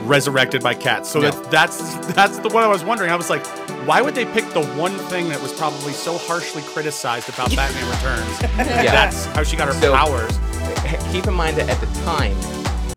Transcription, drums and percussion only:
0.14 cross-stick medium
0.14 open hi-hat loud
0.25 closed hi-hat medium
0.37 closed hi-hat medium
0.49 cross-stick medium
0.61 open hi-hat loud
0.73 closed hi-hat medium
0.85 closed hi-hat medium
1.08 open hi-hat loud
1.20 closed hi-hat medium
1.32 closed hi-hat medium
1.44 closed hi-hat soft
1.55 open hi-hat loud
1.67 closed hi-hat medium
1.79 closed hi-hat medium
1.91 closed hi-hat soft
2.03 open hi-hat loud
2.15 closed hi-hat soft
2.26 closed hi-hat medium
2.38 cross-stick medium
2.50 open hi-hat loud
2.62 closed hi-hat medium
2.74 closed hi-hat medium
2.97 open hi-hat loud
3.09 closed hi-hat medium
3.21 closed hi-hat medium
3.33 closed hi-hat soft
3.44 open hi-hat loud
3.56 closed hi-hat medium
3.68 closed hi-hat medium
3.92 open hi-hat loud
4.04 closed hi-hat soft
4.15 closed hi-hat medium
4.39 open hi-hat loud
4.51 closed hi-hat soft
4.63 closed hi-hat medium
4.86 open hi-hat loud
4.98 closed hi-hat medium
5.10 closed hi-hat medium
5.22 closed hi-hat soft
5.33 open hi-hat loud
5.45 closed hi-hat medium
5.57 closed hi-hat medium
5.69 closed hi-hat soft
5.81 open hi-hat loud
5.92 closed hi-hat soft
6.04 closed hi-hat medium
6.28 open hi-hat loud
6.40 closed hi-hat soft
7.11 snare medium
7.22 snare medium
7.34 snare medium
7.46 kick loud
7.46 closed hi-hat medium
7.46 crash loud
7.70 cross-stick medium
7.70 open hi-hat loud
7.82 closed hi-hat medium
7.93 kick loud
7.93 clap loud
7.93 closed hi-hat medium
8.05 cross-stick medium
8.17 open hi-hat loud
8.29 closed hi-hat medium
8.40 kick loud
8.40 closed hi-hat medium
8.64 open hi-hat loud
8.76 closed hi-hat medium
8.88 kick loud
8.88 clap loud
8.88 closed hi-hat medium
9.00 closed hi-hat soft
9.11 open hi-hat loud
9.23 closed hi-hat medium
9.35 kick loud
9.35 closed hi-hat medium
9.59 cross-stick medium
9.59 open hi-hat loud
9.70 closed hi-hat medium
9.82 kick loud
9.82 clap loud
9.82 closed hi-hat medium
9.94 cross-stick medium
10.06 open hi-hat loud
10.18 closed hi-hat medium
10.29 kick loud
10.29 closed hi-hat medium
10.53 open hi-hat loud
10.65 closed hi-hat medium
10.77 kick loud
10.77 clap loud
10.77 closed hi-hat medium
10.89 closed hi-hat soft
11.00 open hi-hat loud
11.12 closed hi-hat medium
11.24 kick loud
11.24 closed hi-hat medium
11.48 cross-stick medium
11.48 open hi-hat loud
11.59 closed hi-hat medium
11.71 kick loud
11.71 clap loud
11.71 closed hi-hat medium
11.83 cross-stick medium
11.95 open hi-hat loud
12.07 closed hi-hat medium
12.18 kick loud
12.18 closed hi-hat medium
12.42 open hi-hat loud
12.54 closed hi-hat medium
12.66 kick loud
12.66 clap loud
12.66 closed hi-hat medium
12.78 closed hi-hat soft
12.89 open hi-hat loud

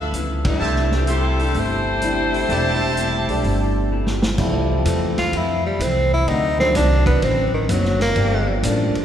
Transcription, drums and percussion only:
0.14 closed hi-hat medium
0.45 kick medium
0.45 ride medium
0.76 snare soft
0.91 snare soft
1.07 closed hi-hat medium
1.39 open hi-hat soft
1.54 open hi-hat soft
2.02 closed hi-hat medium
2.34 open hi-hat soft
2.50 open hi-hat soft
2.97 closed hi-hat medium
3.29 open hi-hat soft
3.44 open hi-hat soft
4.07 snare medium
4.22 snare medium
4.38 kick medium
4.38 crash medium
4.85 hi-hat pedal medium
4.85 ride medium
5.18 snare soft
5.18 ride soft
5.33 ride medium
5.80 hi-hat pedal medium
5.80 ride medium
6.28 ride medium
6.59 snare soft
6.75 snare soft
6.75 hi-hat pedal medium
6.75 ride medium
7.06 kick medium
7.06 ride soft
7.22 ride medium
7.69 hi-hat pedal medium
7.69 ride medium
7.85 snare soft
8.00 snare soft
8.00 ride soft
8.16 ride medium
8.63 hi-hat pedal medium
8.63 ride medium
8.95 ride soft

